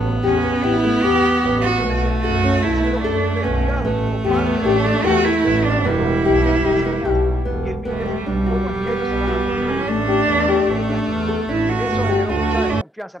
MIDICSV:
0, 0, Header, 1, 5, 480
1, 0, Start_track
1, 0, Tempo, 401606
1, 2200, Time_signature, 5, 2, 24, 8
1, 15314, End_track
2, 0, Start_track
2, 0, Title_t, "Cello"
2, 0, Program_c, 0, 42
2, 292, Note_on_c, 0, 61, 75
2, 749, Note_on_c, 0, 64, 79
2, 767, Note_off_c, 0, 61, 0
2, 1230, Note_on_c, 0, 67, 93
2, 1247, Note_off_c, 0, 64, 0
2, 1715, Note_off_c, 0, 67, 0
2, 1931, Note_on_c, 0, 66, 88
2, 2389, Note_off_c, 0, 66, 0
2, 2648, Note_on_c, 0, 66, 82
2, 3138, Note_on_c, 0, 64, 74
2, 3156, Note_off_c, 0, 66, 0
2, 3547, Note_off_c, 0, 64, 0
2, 3547, Note_on_c, 0, 64, 59
2, 3603, Note_on_c, 0, 62, 74
2, 3621, Note_off_c, 0, 64, 0
2, 4093, Note_on_c, 0, 61, 65
2, 4111, Note_off_c, 0, 62, 0
2, 4463, Note_off_c, 0, 61, 0
2, 5074, Note_on_c, 0, 59, 76
2, 5519, Note_off_c, 0, 59, 0
2, 5547, Note_on_c, 0, 62, 85
2, 6026, Note_on_c, 0, 66, 98
2, 6044, Note_off_c, 0, 62, 0
2, 6269, Note_on_c, 0, 64, 93
2, 6287, Note_off_c, 0, 66, 0
2, 6755, Note_on_c, 0, 62, 79
2, 6773, Note_off_c, 0, 64, 0
2, 7002, Note_on_c, 0, 64, 85
2, 7020, Note_off_c, 0, 62, 0
2, 8918, Note_off_c, 0, 64, 0
2, 9419, Note_on_c, 0, 57, 66
2, 9889, Note_on_c, 0, 55, 65
2, 9907, Note_off_c, 0, 57, 0
2, 10358, Note_on_c, 0, 54, 64
2, 10376, Note_off_c, 0, 55, 0
2, 10598, Note_on_c, 0, 59, 78
2, 10616, Note_off_c, 0, 54, 0
2, 11195, Note_off_c, 0, 59, 0
2, 11203, Note_on_c, 0, 59, 77
2, 11576, Note_on_c, 0, 61, 76
2, 11594, Note_off_c, 0, 59, 0
2, 11807, Note_on_c, 0, 62, 82
2, 11825, Note_off_c, 0, 61, 0
2, 13248, Note_off_c, 0, 62, 0
2, 13730, Note_on_c, 0, 64, 81
2, 13976, Note_on_c, 0, 66, 90
2, 13994, Note_off_c, 0, 64, 0
2, 14688, Note_off_c, 0, 66, 0
2, 14695, Note_on_c, 0, 66, 81
2, 15175, Note_on_c, 0, 62, 78
2, 15193, Note_off_c, 0, 66, 0
2, 15314, Note_off_c, 0, 62, 0
2, 15314, End_track
3, 0, Start_track
3, 0, Title_t, "Nylon-string guitar"
3, 0, Program_c, 1, 24
3, 280, Note_on_c, 1, 67, 70
3, 413, Note_off_c, 1, 67, 0
3, 519, Note_on_c, 1, 59, 65
3, 652, Note_off_c, 1, 59, 0
3, 760, Note_on_c, 1, 67, 68
3, 892, Note_off_c, 1, 67, 0
3, 1003, Note_on_c, 1, 57, 61
3, 1134, Note_off_c, 1, 57, 0
3, 1243, Note_on_c, 1, 67, 76
3, 1505, Note_off_c, 1, 67, 0
3, 1725, Note_on_c, 1, 59, 71
3, 1985, Note_off_c, 1, 59, 0
3, 2199, Note_on_c, 1, 59, 81
3, 2461, Note_off_c, 1, 59, 0
3, 2677, Note_on_c, 1, 69, 70
3, 2808, Note_off_c, 1, 69, 0
3, 2915, Note_on_c, 1, 61, 63
3, 3047, Note_off_c, 1, 61, 0
3, 3158, Note_on_c, 1, 69, 67
3, 3289, Note_off_c, 1, 69, 0
3, 3402, Note_on_c, 1, 59, 68
3, 3532, Note_off_c, 1, 59, 0
3, 3637, Note_on_c, 1, 69, 78
3, 3899, Note_off_c, 1, 69, 0
3, 4114, Note_on_c, 1, 59, 73
3, 4376, Note_off_c, 1, 59, 0
3, 4596, Note_on_c, 1, 59, 79
3, 4858, Note_off_c, 1, 59, 0
3, 5074, Note_on_c, 1, 67, 69
3, 5205, Note_off_c, 1, 67, 0
3, 5320, Note_on_c, 1, 59, 62
3, 5449, Note_off_c, 1, 59, 0
3, 5558, Note_on_c, 1, 67, 71
3, 5687, Note_off_c, 1, 67, 0
3, 5798, Note_on_c, 1, 57, 69
3, 5927, Note_off_c, 1, 57, 0
3, 6030, Note_on_c, 1, 67, 82
3, 6293, Note_off_c, 1, 67, 0
3, 6512, Note_on_c, 1, 59, 71
3, 6774, Note_off_c, 1, 59, 0
3, 6988, Note_on_c, 1, 59, 84
3, 7252, Note_off_c, 1, 59, 0
3, 7473, Note_on_c, 1, 67, 70
3, 7604, Note_off_c, 1, 67, 0
3, 7714, Note_on_c, 1, 59, 63
3, 7845, Note_off_c, 1, 59, 0
3, 7948, Note_on_c, 1, 67, 66
3, 8081, Note_off_c, 1, 67, 0
3, 8182, Note_on_c, 1, 59, 68
3, 8316, Note_off_c, 1, 59, 0
3, 8426, Note_on_c, 1, 67, 73
3, 8691, Note_off_c, 1, 67, 0
3, 8908, Note_on_c, 1, 59, 70
3, 9172, Note_off_c, 1, 59, 0
3, 9385, Note_on_c, 1, 59, 69
3, 9519, Note_off_c, 1, 59, 0
3, 9630, Note_on_c, 1, 67, 59
3, 9763, Note_off_c, 1, 67, 0
3, 9876, Note_on_c, 1, 62, 57
3, 10007, Note_off_c, 1, 62, 0
3, 10115, Note_on_c, 1, 66, 58
3, 10378, Note_off_c, 1, 66, 0
3, 10601, Note_on_c, 1, 59, 62
3, 10863, Note_off_c, 1, 59, 0
3, 11084, Note_on_c, 1, 66, 61
3, 11214, Note_off_c, 1, 66, 0
3, 11327, Note_on_c, 1, 59, 63
3, 11588, Note_off_c, 1, 59, 0
3, 11808, Note_on_c, 1, 57, 70
3, 11938, Note_off_c, 1, 57, 0
3, 12048, Note_on_c, 1, 67, 58
3, 12178, Note_off_c, 1, 67, 0
3, 12292, Note_on_c, 1, 62, 62
3, 12421, Note_off_c, 1, 62, 0
3, 12530, Note_on_c, 1, 67, 58
3, 12791, Note_off_c, 1, 67, 0
3, 13010, Note_on_c, 1, 62, 63
3, 13272, Note_off_c, 1, 62, 0
3, 13488, Note_on_c, 1, 69, 65
3, 13619, Note_off_c, 1, 69, 0
3, 13731, Note_on_c, 1, 62, 62
3, 13993, Note_off_c, 1, 62, 0
3, 14211, Note_on_c, 1, 59, 71
3, 14341, Note_off_c, 1, 59, 0
3, 14447, Note_on_c, 1, 67, 65
3, 14579, Note_off_c, 1, 67, 0
3, 14695, Note_on_c, 1, 62, 62
3, 14824, Note_off_c, 1, 62, 0
3, 14933, Note_on_c, 1, 66, 61
3, 15195, Note_off_c, 1, 66, 0
3, 15314, End_track
4, 0, Start_track
4, 0, Title_t, "Viola"
4, 0, Program_c, 2, 41
4, 0, Note_on_c, 2, 59, 96
4, 2184, Note_on_c, 2, 57, 90
4, 2202, Note_off_c, 2, 59, 0
4, 4581, Note_off_c, 2, 57, 0
4, 4588, Note_on_c, 2, 57, 98
4, 6988, Note_on_c, 2, 55, 79
4, 7006, Note_off_c, 2, 57, 0
4, 9152, Note_off_c, 2, 55, 0
4, 9393, Note_on_c, 2, 55, 87
4, 11800, Note_on_c, 2, 57, 96
4, 11818, Note_off_c, 2, 55, 0
4, 14201, Note_off_c, 2, 57, 0
4, 14208, Note_on_c, 2, 57, 91
4, 15314, Note_off_c, 2, 57, 0
4, 15314, End_track
5, 0, Start_track
5, 0, Title_t, "Double bass"
5, 0, Program_c, 3, 43
5, 289, Note_on_c, 3, 40, 81
5, 737, Note_off_c, 3, 40, 0
5, 769, Note_on_c, 3, 33, 78
5, 1216, Note_off_c, 3, 33, 0
5, 1246, Note_on_c, 3, 40, 80
5, 1469, Note_off_c, 3, 40, 0
5, 1718, Note_on_c, 3, 33, 82
5, 2196, Note_on_c, 3, 35, 93
5, 2214, Note_off_c, 3, 33, 0
5, 2422, Note_off_c, 3, 35, 0
5, 2679, Note_on_c, 3, 42, 83
5, 3128, Note_off_c, 3, 42, 0
5, 3155, Note_on_c, 3, 35, 75
5, 3605, Note_off_c, 3, 35, 0
5, 3631, Note_on_c, 3, 42, 80
5, 3858, Note_off_c, 3, 42, 0
5, 4114, Note_on_c, 3, 35, 85
5, 4588, Note_on_c, 3, 33, 96
5, 4606, Note_off_c, 3, 35, 0
5, 4815, Note_off_c, 3, 33, 0
5, 5073, Note_on_c, 3, 40, 82
5, 5523, Note_off_c, 3, 40, 0
5, 5555, Note_on_c, 3, 33, 85
5, 6003, Note_off_c, 3, 33, 0
5, 6029, Note_on_c, 3, 40, 82
5, 6255, Note_off_c, 3, 40, 0
5, 6510, Note_on_c, 3, 33, 87
5, 6992, Note_on_c, 3, 28, 100
5, 7010, Note_off_c, 3, 33, 0
5, 7217, Note_off_c, 3, 28, 0
5, 7472, Note_on_c, 3, 35, 81
5, 7922, Note_off_c, 3, 35, 0
5, 7955, Note_on_c, 3, 28, 85
5, 8404, Note_off_c, 3, 28, 0
5, 8433, Note_on_c, 3, 35, 87
5, 8658, Note_off_c, 3, 35, 0
5, 8913, Note_on_c, 3, 28, 74
5, 9364, Note_off_c, 3, 28, 0
5, 9390, Note_on_c, 3, 28, 75
5, 9843, Note_off_c, 3, 28, 0
5, 9870, Note_on_c, 3, 35, 73
5, 10324, Note_off_c, 3, 35, 0
5, 10364, Note_on_c, 3, 28, 68
5, 10812, Note_off_c, 3, 28, 0
5, 10842, Note_on_c, 3, 35, 72
5, 11292, Note_off_c, 3, 35, 0
5, 11328, Note_on_c, 3, 28, 74
5, 11776, Note_off_c, 3, 28, 0
5, 11797, Note_on_c, 3, 33, 78
5, 12251, Note_off_c, 3, 33, 0
5, 12287, Note_on_c, 3, 40, 85
5, 12737, Note_off_c, 3, 40, 0
5, 12764, Note_on_c, 3, 33, 70
5, 13216, Note_off_c, 3, 33, 0
5, 13246, Note_on_c, 3, 40, 79
5, 13697, Note_off_c, 3, 40, 0
5, 13729, Note_on_c, 3, 33, 77
5, 14179, Note_off_c, 3, 33, 0
5, 14214, Note_on_c, 3, 31, 80
5, 14662, Note_off_c, 3, 31, 0
5, 14690, Note_on_c, 3, 38, 84
5, 15140, Note_off_c, 3, 38, 0
5, 15167, Note_on_c, 3, 31, 74
5, 15314, Note_off_c, 3, 31, 0
5, 15314, End_track
0, 0, End_of_file